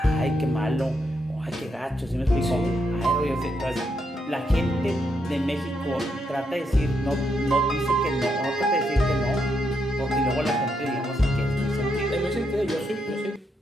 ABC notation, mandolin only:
X:1
M:3/4
L:1/16
Q:1/4=81
K:Bbdor
V:1 name="Mandolin"
g8- g2 z2 | z4 c'2 =b _b a f e2 | B12 | z4 c' e' c' b a b a f |
e2 f2 z2 a f a f a f | f12 |]